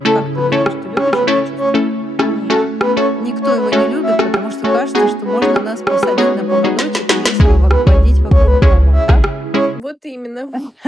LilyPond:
<<
  \new Staff \with { instrumentName = "Soft synth lead" } { \time 4/4 \key cis \minor \tempo 4 = 98 a'16 r16 b'16 cis''16 r8 cis''16 b'16 cis''16 r16 cis''16 r4 r16 | a'16 r16 b'16 cis''16 r8 cis''16 b'16 cis''16 r16 e''16 r8. cis''16 r16 | gis'16 r16 b'16 cis''16 r8 cis''16 b'16 cis''16 r16 cis''16 r4 r16 | gis'16 r16 b'16 cis''16 r8 cis''16 b'16 cis''16 r16 e''16 r8. cis''16 r16 | }
  \new Staff \with { instrumentName = "Ambient pad" } { \time 4/4 \key cis \minor << { r1 | fis'1 | <gis b'>1 | <cis gis'>1 | } \\ { <a cis' e'>1~ | <a cis' e'>1 | <dis' fis'>1 | <cis' e'>1 | } >> }
  \new Staff \with { instrumentName = "Synth stab" } { \time 4/4 \key cis \minor <a cis' e' a'>16 r8 <a cis' e' a'>16 r4 <a cis' e' a'>16 r8 <a cis' e' a'>16 r8 <a cis' e' a'>16 r16 | <a cis' fis' a'>16 r8 <a cis' fis' a'>16 r4 <a cis' fis' a'>16 r8 <a cis' fis' a'>16 r8 <a cis' fis' a'>16 r16 | <b dis' fis' gis'>16 r8 <b dis' fis' gis'>16 r4 <b dis' fis' gis'>16 r8 <b dis' fis' gis'>16 r8 <b dis' fis' gis'>16 r16 | <gis cis' e' gis'>16 r8 <gis cis' e' gis'>16 r4 <gis cis' e' gis'>16 r8 <gis cis' e' gis'>16 r8 <gis cis' e' gis'>16 r16 | }
  \new Staff \with { instrumentName = "808-style bass" } { \clef bass \time 4/4 \key cis \minor r1 | r1 | r1 | cis,8. cis,8. cis,8 cis,8. b,,16 r4 | }
  \new DrumStaff \with { instrumentName = "Drums" } \drummode { \time 4/4 r4 ss8 ss16 ss16 r4 r8 ss8 | r8 ss8 r4 r8. ss16 ss4 | r4 ss8 ss16 ss16 r4 sn16 sn16 sn16 sn16 | bd8 ss16 bd16 r8 bd8 bd8. <bd ss>16 ss4 | }
>>